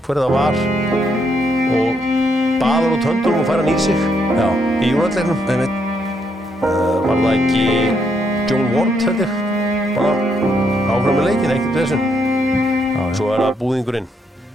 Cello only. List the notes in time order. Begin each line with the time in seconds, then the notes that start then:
0.30 G#3
1.14 C4
1.99 C4
2.63 A#3
3.26 G#3
3.69 G3
4.32 A#3
4.96 G#3
5.16 G3
7.07 C4
7.92 G#3
8.76 A#3
9.10 A#3
9.18 G#3
10.02 G#3
10.45 G3
11.30 A#3
11.93 C4